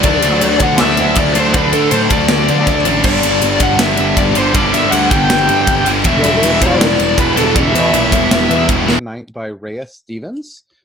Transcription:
<<
  \new Staff \with { instrumentName = "Lead electric guitar" } { \time 4/4 \key e \minor \tempo 4 = 160 d''4. fis''8 e''4 d''8 c''8 | b'8 a'8 c''8 d''2 r8 | d''4. fis''8 e''4 d''8 c''8 | d''8 e''8 fis''8 g''2 r8 |
e''4. d''4. b'8 a'8 | e''2. r4 | }
  \new Staff \with { instrumentName = "Distorted electric guitar" } { \clef bass \time 4/4 \key e \minor <d fis a d'>8 <d fis a d'>8 <d fis a d'>8 <d fis a d'>8 <d fis a d'>8 <d fis a d'>8 <d fis a d'>8 <d fis a d'>8 | <d fis a d'>8 <d fis a d'>8 <d fis a d'>8 <d fis a d'>8 <d fis a d'>8 <d fis a d'>8 <d fis a d'>8 <d fis a d'>8 | <g, d g b d'>8 <g, d g b d'>8 <g, d g b d'>8 <g, d g b d'>8 <g, d g b d'>8 <g, d g b d'>8 <g, d g b d'>8 <g, d g b d'>8 | <g, d g b d'>8 <g, d g b d'>8 <g, d g b d'>8 <g, d g b d'>8 <g, d g b d'>8 <g, d g b d'>8 <g, d g b d'>8 <g, d g b d'>8 |
<e g b e'>8 <e g b e'>8 <e g b e'>8 <e g b e'>8 <e g b e'>8 <e g b e'>8 <e g b e'>8 <e g b e'>8 | <e g b e'>8 <e g b e'>8 <e g b e'>8 <e g b e'>8 <e g b e'>8 <e g b e'>8 <e g b e'>8 <e g b e'>8 | }
  \new Staff \with { instrumentName = "Distorted electric guitar" } { \clef bass \time 4/4 \key e \minor <d a d'>2.~ <d a d'>8 <d a d'>8 | <d a d'>2.~ <d a d'>8 <d a d'>8 | <g, d g>2.~ <g, d g>8 <g, d g>8 | <g, d g>2.~ <g, d g>8 <g, d g>8 |
<e, b, e>2.~ <e, b, e>8 <e, b, e>8 | <e, b, e>2.~ <e, b, e>8 <e, b, e>8 | }
  \new Staff \with { instrumentName = "Distorted electric guitar" } { \clef bass \time 4/4 \key e \minor <d a d'>2.~ <d a d'>8 <d a d'>8 | <d a d'>2.~ <d a d'>8 <d a d'>8 | <g, d g>2.~ <g, d g>8 <g, d g>8 | <g, d g>2.~ <g, d g>8 <g, d g>8 |
<e, b, e>2.~ <e, b, e>8 <e, b, e>8 | <e, b, e>2.~ <e, b, e>8 <e, b, e>8 | }
  \new Staff \with { instrumentName = "Picked electric bass" } { \clef bass \time 4/4 \key e \minor d,8 d,8 d,8 d,8 d,8 d,8 d,8 d,8 | d,8 d8 a,8 d,8 d,8 d8 d,8 a,,8 | g,,8 g,,8 g,,8 g,,8 g,,8 g,,8 g,,8 g,,8 | g,,8 g,8 d,8 g,,8 g,,8 g,8 g,,8 g,,8 |
e,,8 e,,8 e,,8 e,,8 e,,8 e,,8 e,,8 e,,8 | e,,8 e,8 b,,8 e,,8 e,,8 e,8 e,,8 e,,8 | }
  \new DrumStaff \with { instrumentName = "Drums" } \drummode { \time 4/4 <bd cymr>8 cymr8 cymr8 <bd cymr>8 <cymr sn>8 cymr8 <bd cymr>8 cymr8 | <bd cymr>8 cymr8 cymr8 <bd cymr>8 <cymr sn>8 cymr8 <bd cymr>8 cymr8 | <cymc bd>8 cymr8 cymr8 <bd cymr>8 <cymr sn>8 cymr8 <bd cymr>8 cymr8 | <bd cymr>8 cymr8 cymr8 <bd cymr>8 <cymr sn>8 cymr8 <bd cymr>8 cymr8 |
<bd cymr>8 cymr8 cymr8 <bd cymr>8 <cymr sn>8 cymr8 <bd cymr>8 cymr8 | <bd cymr>8 cymr8 cymr8 <bd cymr>8 <cymr sn>8 cymr8 <bd cymr>8 sn8 | }
>>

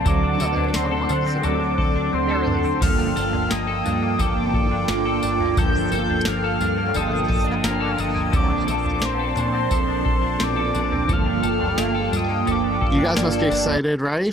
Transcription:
<<
  \new Staff \with { instrumentName = "Soft synth lead" } { \time 4/4 \key g \minor \tempo 4 = 87 d'''4 c'''4 d'''4 c'''4 | f'''4 ees'''4 d'''4 d'''4 | g'''8 g'''8 f'''4 ees'''4 f'''8 ees'''8 | d'''4 c'''8 c'''4. d'''4 |
f'''4. ees'''8 d'''4 d''4 | }
  \new Staff \with { instrumentName = "Analog synth pad" } { \time 4/4 \key g \minor << { <d' c'' fis''>1 | <bes f' g''>1~ | <bes f' g''>1 | <d' c'' a''>1 |
<bes f' g''>1 | } \\ { a'1~ | a'1~ | a'1 | r1 |
a'1 | } >> }
  \new Staff \with { instrumentName = "Clean electric guitar" } { \time 4/4 \key g \minor <fis a'>16 d'16 a'16 d'16 c'16 a'16 d'16 c'16 <fis a'>16 d'16 a'16 d'16 c'16 a'16 d'16 c'16 | <f a'>16 d'16 a'16 d'16 bes16 a'16 d'16 bes16 <f a'>16 d'16 a'16 d'16 bes16 a'16 d'16 bes16 | <f a'>16 d'16 a'16 d'16 bes16 a'16 d'16 bes16 <f a'>16 d'16 a'16 d'16 bes16 a'16 d'16 bes16 | <f a'>16 d'16 a'16 d'16 c'16 a'16 d'16 c'16 <f a'>16 d'16 a'16 d'16 c'16 a'16 d'16 c'16 |
<f a'>16 d'16 a'16 d'16 bes16 a'16 d'16 bes16 <f a'>16 d'16 a'16 d'16 bes16 a'16 d'16 bes16 | }
  \new Staff \with { instrumentName = "Clean electric guitar" } { \time 4/4 \key g \minor <d fis c' d' a'>8 <c' d' a'>4. <fis c' d' a'>4 <fis c' d' a'>4 | <g, d f bes d' a'>8 <f bes d'>4. <f bes d' a'>4 <f bes d' a'>4 | <g, d f bes d' a'>8 <f bes d' a'>4. <f bes d' a'>4 <f bes d' a'>4 | <bes, d f c' d' a'>8 <f c' d' a'>4. <f c' d' a'>4 <f c' d' a'>4 |
<g, d f bes d' a'>8 <f bes d' a'>4. <f bes d' a'>4 <f bes d' a'>4 | }
  \new Staff \with { instrumentName = "Picked electric bass" } { \clef bass \time 4/4 \key g \minor d,8 d,8 d,8 d8 d,8 d,8 d,8 d,8 | g,,8 g,,8 g,,8 g,8 g,,8 g,,8 g,,8 g,,8 | g,,8 g,,8 g,,8 g,8 g,,8 g,,8 g,,8 g,,8 | bes,,8 bes,,8 bes,,8 bes,8 bes,,8 bes,,8 bes,,8 bes,,8 |
g,,8 g,,8 g,,8 g,8 g,,8 g,,8 g,,8 g,,8 | }
  \new DrumStaff \with { instrumentName = "Drums" } \drummode { \time 4/4 <bd tamb tomfh>8 tamb16 tomfh16 <sn tamb>8 <tamb tomfh>8 <tamb tomfh>8 bd8 tommh8 toml16 tomfh16 | <cymc bd tamb tomfh>8 tamb16 tomfh16 <sn tamb>8 <tamb tomfh>8 <bd tamb tomfh>8 bd8 <sn tamb>8 tamb16 tomfh16 | <bd tamb tomfh>8 tamb16 tomfh16 <sn tamb>8 <tamb tomfh>8 <tamb tomfh>8 bd8 <sn tamb>8 tamb16 tomfh16 | <bd tamb tomfh>8 tamb16 tomfh16 <sn tamb>8 <tamb tomfh>8 <bd tamb tomfh>8 bd8 <sn tamb>8 tamb16 tomfh16 |
<bd tamb tomfh>8 tamb16 tomfh16 <sn tamb>8 <tamb tomfh>8 <tamb tomfh>8 bd8 <sn tamb>8 tamb16 tomfh16 | }
>>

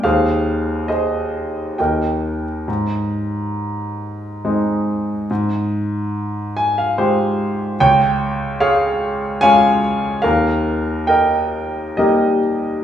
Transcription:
<<
  \new Staff \with { instrumentName = "Grand piano" } { \time 3/4 \key aes \major \tempo 4 = 70 << { f''4 ees''4 g''8. r16 | r2. | r4. aes''16 f''16 c''4 | g''4 f''4 aes''4 |
f''4 g''4 ees''4 | } \\ { <aes' c''>4 <aes' c''>4 <bes' ees''>4 | r2. | r2. | des''4 <aes' des''>4 <des'' f''>4 |
bes'4 <bes' ees''>4 <g' bes'>4 | } >> }
  \new Staff \with { instrumentName = "Grand piano" } { \clef bass \time 3/4 \key aes \major ees,2 ees,4 | aes,2 <aes c' ees'>4 | aes,2 <aes f' g'>4 | des,2 <aes des' f'>4 |
ees,2 <g bes ees'>4 | }
>>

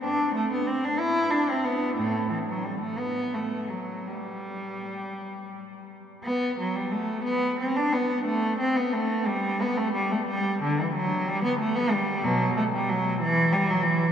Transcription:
\new Staff \with { instrumentName = "Cello" } { \time 6/8 \key g \major \tempo 4. = 60 d'8 a16 b16 c'16 d'16 e'8 d'16 c'16 b8 | <a, a>8 e16 fis16 g16 a16 b8 a8 fis8 | g2~ g8 r8 | b8 fis16 g16 a8 b8 c'16 d'16 b8 |
a8 c'16 b16 a8 g8 b16 a16 g16 a16 | g8 d16 e16 fis8 g16 b16 a16 b16 g8 | <b, fis>8 a16 g16 fis8 e8 g16 fis16 e8 | }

